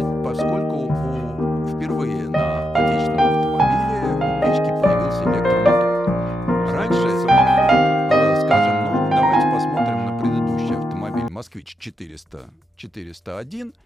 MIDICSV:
0, 0, Header, 1, 2, 480
1, 0, Start_track
1, 0, Key_signature, -3, "major"
1, 0, Tempo, 489796
1, 868, Time_signature, 3, 2, 24, 8
1, 2295, Tempo, 428571
1, 3255, Tempo, 410678
1, 7575, Tempo, 402685
1, 9975, Tempo, 433526
1, 11415, Tempo, 456621
1, 12542, End_track
2, 0, Start_track
2, 0, Title_t, "Grand piano"
2, 0, Program_c, 0, 0
2, 0, Control_c, 0, 64, 127
2, 0, Note_on_c, 0, 39, 39
2, 0, Note_on_c, 0, 51, 31
2, 0, Note_on_c, 0, 58, 30
2, 0, Note_on_c, 0, 67, 31
2, 0, Note_on_c, 0, 74, 65
2, 352, Note_off_c, 0, 51, 0
2, 353, Note_off_c, 0, 58, 0
2, 355, Note_off_c, 0, 67, 0
2, 379, Note_on_c, 0, 75, 49
2, 381, Note_off_c, 0, 74, 0
2, 396, Note_on_c, 0, 51, 31
2, 398, Note_on_c, 0, 58, 28
2, 402, Note_on_c, 0, 67, 32
2, 408, Control_c, 0, 64, 0
2, 416, Note_off_c, 0, 39, 0
2, 832, Note_off_c, 0, 51, 0
2, 834, Note_off_c, 0, 58, 0
2, 836, Note_off_c, 0, 67, 0
2, 877, Note_on_c, 0, 39, 38
2, 1100, Control_c, 0, 64, 127
2, 1334, Note_off_c, 0, 39, 0
2, 1356, Note_on_c, 0, 51, 31
2, 1359, Note_on_c, 0, 58, 31
2, 1364, Note_on_c, 0, 67, 30
2, 1799, Note_off_c, 0, 51, 0
2, 1801, Note_off_c, 0, 58, 0
2, 1803, Note_off_c, 0, 67, 0
2, 1828, Note_off_c, 0, 75, 0
2, 1842, Note_on_c, 0, 51, 29
2, 1846, Note_on_c, 0, 67, 33
2, 1847, Control_c, 0, 64, 0
2, 1848, Note_on_c, 0, 58, 27
2, 2260, Note_off_c, 0, 51, 0
2, 2262, Note_off_c, 0, 67, 0
2, 2263, Note_off_c, 0, 58, 0
2, 2294, Note_on_c, 0, 75, 65
2, 2314, Note_on_c, 0, 39, 40
2, 2489, Control_c, 0, 64, 127
2, 2755, Note_on_c, 0, 77, 78
2, 2766, Note_off_c, 0, 39, 0
2, 2770, Note_off_c, 0, 75, 0
2, 2776, Note_on_c, 0, 51, 37
2, 2779, Note_on_c, 0, 58, 36
2, 2785, Note_on_c, 0, 67, 39
2, 3213, Note_off_c, 0, 51, 0
2, 3215, Note_off_c, 0, 58, 0
2, 3218, Note_off_c, 0, 67, 0
2, 3237, Note_on_c, 0, 79, 75
2, 3248, Note_off_c, 0, 77, 0
2, 3254, Note_on_c, 0, 51, 33
2, 3262, Note_on_c, 0, 58, 35
2, 3266, Note_on_c, 0, 67, 39
2, 3273, Control_c, 0, 64, 0
2, 3689, Note_off_c, 0, 51, 0
2, 3693, Note_off_c, 0, 58, 0
2, 3696, Note_off_c, 0, 67, 0
2, 3720, Note_on_c, 0, 80, 70
2, 3727, Note_off_c, 0, 79, 0
2, 3736, Note_on_c, 0, 36, 49
2, 3950, Control_c, 0, 64, 127
2, 4189, Note_off_c, 0, 36, 0
2, 4216, Note_on_c, 0, 51, 36
2, 4217, Note_on_c, 0, 60, 36
2, 4224, Note_on_c, 0, 68, 40
2, 4436, Note_off_c, 0, 80, 0
2, 4438, Note_on_c, 0, 77, 64
2, 4652, Note_off_c, 0, 51, 0
2, 4652, Note_off_c, 0, 60, 0
2, 4656, Note_off_c, 0, 68, 0
2, 4684, Note_on_c, 0, 75, 67
2, 4689, Note_off_c, 0, 77, 0
2, 4701, Control_c, 0, 64, 0
2, 4706, Note_on_c, 0, 51, 37
2, 4714, Note_on_c, 0, 60, 37
2, 4719, Note_on_c, 0, 68, 42
2, 5136, Note_off_c, 0, 51, 0
2, 5140, Note_off_c, 0, 60, 0
2, 5143, Note_off_c, 0, 68, 0
2, 5166, Note_on_c, 0, 74, 71
2, 5172, Note_off_c, 0, 75, 0
2, 5190, Note_on_c, 0, 34, 52
2, 5367, Control_c, 0, 64, 127
2, 5643, Note_off_c, 0, 34, 0
2, 5657, Note_on_c, 0, 53, 45
2, 5665, Note_on_c, 0, 65, 46
2, 5667, Note_on_c, 0, 70, 48
2, 5884, Note_on_c, 0, 72, 72
2, 5887, Note_off_c, 0, 74, 0
2, 6090, Note_off_c, 0, 53, 0
2, 6094, Note_off_c, 0, 65, 0
2, 6095, Note_off_c, 0, 70, 0
2, 6127, Note_on_c, 0, 74, 84
2, 6129, Note_off_c, 0, 72, 0
2, 6143, Note_on_c, 0, 53, 44
2, 6144, Control_c, 0, 64, 0
2, 6148, Note_on_c, 0, 65, 44
2, 6154, Note_on_c, 0, 70, 47
2, 6564, Note_off_c, 0, 53, 0
2, 6567, Note_off_c, 0, 65, 0
2, 6570, Note_off_c, 0, 70, 0
2, 6611, Note_on_c, 0, 34, 53
2, 6812, Control_c, 0, 64, 127
2, 7066, Note_off_c, 0, 34, 0
2, 7086, Note_on_c, 0, 53, 45
2, 7090, Note_on_c, 0, 65, 46
2, 7099, Note_on_c, 0, 70, 48
2, 7533, Note_off_c, 0, 53, 0
2, 7535, Note_off_c, 0, 65, 0
2, 7540, Note_off_c, 0, 70, 0
2, 7581, Note_on_c, 0, 53, 46
2, 7587, Control_c, 0, 64, 0
2, 7587, Note_on_c, 0, 65, 48
2, 7588, Note_on_c, 0, 70, 51
2, 7819, Note_off_c, 0, 74, 0
2, 8010, Note_off_c, 0, 53, 0
2, 8013, Note_off_c, 0, 65, 0
2, 8013, Note_off_c, 0, 70, 0
2, 8038, Note_on_c, 0, 79, 94
2, 8065, Note_on_c, 0, 36, 58
2, 8149, Note_on_c, 0, 80, 70
2, 8161, Note_off_c, 0, 79, 0
2, 8250, Control_c, 0, 64, 127
2, 8258, Note_on_c, 0, 79, 68
2, 8276, Note_off_c, 0, 80, 0
2, 8385, Note_on_c, 0, 75, 60
2, 8392, Note_off_c, 0, 79, 0
2, 8518, Note_off_c, 0, 75, 0
2, 8519, Note_off_c, 0, 36, 0
2, 8522, Note_on_c, 0, 77, 96
2, 8546, Control_c, 0, 64, 0
2, 8547, Note_on_c, 0, 51, 49
2, 8550, Note_on_c, 0, 60, 43
2, 8555, Note_on_c, 0, 67, 47
2, 8991, Note_off_c, 0, 51, 0
2, 8993, Note_off_c, 0, 60, 0
2, 8995, Note_off_c, 0, 67, 0
2, 9024, Note_on_c, 0, 75, 92
2, 9026, Note_off_c, 0, 77, 0
2, 9042, Note_on_c, 0, 51, 43
2, 9046, Note_on_c, 0, 60, 43
2, 9050, Note_on_c, 0, 67, 47
2, 9460, Note_off_c, 0, 51, 0
2, 9463, Note_off_c, 0, 60, 0
2, 9465, Note_off_c, 0, 67, 0
2, 9498, Note_off_c, 0, 75, 0
2, 9499, Note_on_c, 0, 77, 92
2, 9523, Note_on_c, 0, 44, 52
2, 9690, Control_c, 0, 64, 127
2, 9973, Note_off_c, 0, 44, 0
2, 9988, Note_on_c, 0, 51, 37
2, 9994, Note_on_c, 0, 60, 43
2, 10000, Note_on_c, 0, 65, 42
2, 10202, Note_on_c, 0, 79, 74
2, 10214, Note_off_c, 0, 77, 0
2, 10330, Note_off_c, 0, 79, 0
2, 10330, Note_on_c, 0, 82, 68
2, 10419, Note_off_c, 0, 51, 0
2, 10422, Note_off_c, 0, 60, 0
2, 10425, Note_off_c, 0, 65, 0
2, 10445, Note_on_c, 0, 80, 70
2, 10454, Note_off_c, 0, 82, 0
2, 10461, Note_on_c, 0, 51, 34
2, 10466, Control_c, 0, 64, 0
2, 10467, Note_on_c, 0, 60, 39
2, 10474, Note_on_c, 0, 65, 44
2, 10887, Note_off_c, 0, 51, 0
2, 10890, Note_off_c, 0, 60, 0
2, 10893, Note_off_c, 0, 65, 0
2, 10923, Note_off_c, 0, 80, 0
2, 10928, Note_on_c, 0, 77, 63
2, 10946, Note_on_c, 0, 46, 46
2, 11128, Control_c, 0, 64, 127
2, 11410, Note_off_c, 0, 46, 0
2, 11432, Note_on_c, 0, 58, 35
2, 11433, Note_on_c, 0, 51, 32
2, 11435, Note_on_c, 0, 65, 38
2, 11870, Note_off_c, 0, 51, 0
2, 11870, Note_off_c, 0, 58, 0
2, 11872, Note_off_c, 0, 65, 0
2, 11910, Note_on_c, 0, 51, 33
2, 11918, Control_c, 0, 64, 0
2, 11918, Note_on_c, 0, 58, 31
2, 11924, Note_on_c, 0, 65, 35
2, 12343, Note_off_c, 0, 51, 0
2, 12347, Note_off_c, 0, 58, 0
2, 12350, Note_off_c, 0, 65, 0
2, 12391, Note_on_c, 0, 46, 44
2, 12542, Note_off_c, 0, 46, 0
2, 12542, Note_off_c, 0, 77, 0
2, 12542, End_track
0, 0, End_of_file